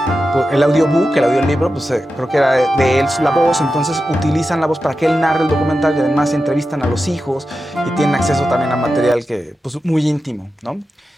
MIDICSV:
0, 0, Header, 1, 6, 480
1, 0, Start_track
1, 0, Key_signature, -1, "minor"
1, 0, Tempo, 450450
1, 75, Time_signature, 6, 3, 24, 8
1, 9717, End_track
2, 0, Start_track
2, 0, Title_t, "Recorder"
2, 0, Program_c, 0, 74
2, 85, Note_on_c, 0, 77, 81
2, 564, Note_on_c, 0, 74, 68
2, 580, Note_off_c, 0, 77, 0
2, 810, Note_on_c, 0, 76, 82
2, 826, Note_off_c, 0, 74, 0
2, 1281, Note_on_c, 0, 77, 76
2, 1297, Note_off_c, 0, 76, 0
2, 1521, Note_off_c, 0, 77, 0
2, 2437, Note_on_c, 0, 79, 45
2, 2502, Note_on_c, 0, 77, 68
2, 2518, Note_off_c, 0, 79, 0
2, 2725, Note_off_c, 0, 77, 0
2, 2731, Note_on_c, 0, 79, 76
2, 2951, Note_off_c, 0, 79, 0
2, 2969, Note_on_c, 0, 77, 73
2, 3038, Note_on_c, 0, 79, 57
2, 3054, Note_off_c, 0, 77, 0
2, 3114, Note_on_c, 0, 77, 70
2, 3130, Note_off_c, 0, 79, 0
2, 3446, Note_on_c, 0, 79, 82
2, 3462, Note_off_c, 0, 77, 0
2, 3686, Note_on_c, 0, 81, 90
2, 3702, Note_off_c, 0, 79, 0
2, 4153, Note_off_c, 0, 81, 0
2, 4159, Note_on_c, 0, 79, 70
2, 4385, Note_off_c, 0, 79, 0
2, 5372, Note_on_c, 0, 77, 90
2, 5607, Note_on_c, 0, 79, 84
2, 5623, Note_off_c, 0, 77, 0
2, 5846, Note_off_c, 0, 79, 0
2, 5852, Note_on_c, 0, 74, 72
2, 7004, Note_off_c, 0, 74, 0
2, 8267, Note_on_c, 0, 77, 91
2, 8331, Note_off_c, 0, 77, 0
2, 8499, Note_on_c, 0, 79, 83
2, 8712, Note_off_c, 0, 79, 0
2, 8730, Note_on_c, 0, 77, 90
2, 9206, Note_on_c, 0, 76, 80
2, 9222, Note_off_c, 0, 77, 0
2, 9446, Note_on_c, 0, 74, 79
2, 9462, Note_off_c, 0, 76, 0
2, 9717, Note_off_c, 0, 74, 0
2, 9717, End_track
3, 0, Start_track
3, 0, Title_t, "Hammered dulcimer"
3, 0, Program_c, 1, 15
3, 0, Note_on_c, 1, 62, 61
3, 0, Note_on_c, 1, 67, 71
3, 0, Note_on_c, 1, 69, 74
3, 83, Note_on_c, 1, 65, 70
3, 550, Note_off_c, 1, 62, 0
3, 554, Note_on_c, 1, 62, 61
3, 803, Note_on_c, 1, 64, 71
3, 867, Note_off_c, 1, 65, 0
3, 1039, Note_off_c, 1, 64, 0
3, 1043, Note_on_c, 1, 64, 62
3, 1287, Note_on_c, 1, 65, 52
3, 1350, Note_off_c, 1, 64, 0
3, 2490, Note_off_c, 1, 65, 0
3, 2495, Note_on_c, 1, 65, 60
3, 2730, Note_off_c, 1, 67, 0
3, 2734, Note_on_c, 1, 67, 60
3, 2968, Note_off_c, 1, 69, 0
3, 2982, Note_off_c, 1, 65, 0
3, 2986, Note_on_c, 1, 65, 64
3, 3132, Note_off_c, 1, 65, 0
3, 3136, Note_on_c, 1, 65, 61
3, 3455, Note_off_c, 1, 67, 0
3, 3460, Note_on_c, 1, 67, 68
3, 3696, Note_on_c, 1, 69, 79
3, 4161, Note_off_c, 1, 67, 0
3, 4165, Note_on_c, 1, 67, 56
3, 4531, Note_off_c, 1, 62, 0
3, 5384, Note_off_c, 1, 65, 0
3, 5389, Note_on_c, 1, 65, 68
3, 5620, Note_off_c, 1, 67, 0
3, 5625, Note_on_c, 1, 67, 69
3, 5857, Note_on_c, 1, 62, 64
3, 6816, Note_off_c, 1, 69, 0
3, 8254, Note_off_c, 1, 65, 0
3, 8258, Note_on_c, 1, 65, 65
3, 8478, Note_off_c, 1, 67, 0
3, 8482, Note_on_c, 1, 67, 67
3, 8703, Note_off_c, 1, 65, 0
3, 8708, Note_on_c, 1, 65, 68
3, 9428, Note_off_c, 1, 62, 0
3, 9433, Note_on_c, 1, 62, 61
3, 9717, Note_off_c, 1, 62, 0
3, 9717, Note_off_c, 1, 65, 0
3, 9717, Note_off_c, 1, 67, 0
3, 9717, End_track
4, 0, Start_track
4, 0, Title_t, "Viola da gamba"
4, 0, Program_c, 2, 42
4, 8229, Note_on_c, 2, 53, 73
4, 8473, Note_on_c, 2, 55, 84
4, 8489, Note_off_c, 2, 53, 0
4, 8697, Note_on_c, 2, 53, 79
4, 8713, Note_off_c, 2, 55, 0
4, 9176, Note_off_c, 2, 53, 0
4, 9182, Note_on_c, 2, 52, 65
4, 9429, Note_on_c, 2, 50, 70
4, 9445, Note_off_c, 2, 52, 0
4, 9717, Note_off_c, 2, 50, 0
4, 9717, End_track
5, 0, Start_track
5, 0, Title_t, "Hurdy-gurdy"
5, 0, Program_c, 3, 110
5, 0, Note_on_c, 3, 50, 63
5, 1509, Note_off_c, 3, 50, 0
5, 1509, Note_on_c, 3, 50, 57
5, 7287, Note_off_c, 3, 50, 0
5, 7287, Note_on_c, 3, 50, 68
5, 9717, Note_off_c, 3, 50, 0
5, 9717, End_track
6, 0, Start_track
6, 0, Title_t, "Frame drum"
6, 70, Note_on_c, 9, 64, 72
6, 177, Note_off_c, 9, 64, 0
6, 555, Note_on_c, 9, 64, 25
6, 661, Note_off_c, 9, 64, 0
6, 787, Note_on_c, 9, 64, 62
6, 894, Note_off_c, 9, 64, 0
6, 1520, Note_on_c, 9, 64, 81
6, 1626, Note_off_c, 9, 64, 0
6, 2235, Note_on_c, 9, 64, 60
6, 2342, Note_off_c, 9, 64, 0
6, 2482, Note_on_c, 9, 64, 20
6, 2588, Note_off_c, 9, 64, 0
6, 2721, Note_on_c, 9, 64, 23
6, 2827, Note_off_c, 9, 64, 0
6, 2961, Note_on_c, 9, 64, 70
6, 3067, Note_off_c, 9, 64, 0
6, 3680, Note_on_c, 9, 64, 61
6, 3786, Note_off_c, 9, 64, 0
6, 3919, Note_on_c, 9, 64, 24
6, 4026, Note_off_c, 9, 64, 0
6, 4160, Note_on_c, 9, 64, 25
6, 4266, Note_off_c, 9, 64, 0
6, 4407, Note_on_c, 9, 64, 83
6, 4514, Note_off_c, 9, 64, 0
6, 5131, Note_on_c, 9, 64, 61
6, 5237, Note_off_c, 9, 64, 0
6, 5374, Note_on_c, 9, 64, 22
6, 5481, Note_off_c, 9, 64, 0
6, 5618, Note_on_c, 9, 64, 24
6, 5724, Note_off_c, 9, 64, 0
6, 5850, Note_on_c, 9, 64, 72
6, 5957, Note_off_c, 9, 64, 0
6, 6331, Note_on_c, 9, 64, 24
6, 6438, Note_off_c, 9, 64, 0
6, 6574, Note_on_c, 9, 64, 67
6, 6680, Note_off_c, 9, 64, 0
6, 7281, Note_on_c, 9, 64, 78
6, 7387, Note_off_c, 9, 64, 0
6, 8002, Note_on_c, 9, 64, 61
6, 8108, Note_off_c, 9, 64, 0
6, 8246, Note_on_c, 9, 64, 23
6, 8353, Note_off_c, 9, 64, 0
6, 8484, Note_on_c, 9, 64, 25
6, 8591, Note_off_c, 9, 64, 0
6, 8724, Note_on_c, 9, 64, 69
6, 8831, Note_off_c, 9, 64, 0
6, 9435, Note_on_c, 9, 64, 66
6, 9541, Note_off_c, 9, 64, 0
6, 9684, Note_on_c, 9, 64, 25
6, 9717, Note_off_c, 9, 64, 0
6, 9717, End_track
0, 0, End_of_file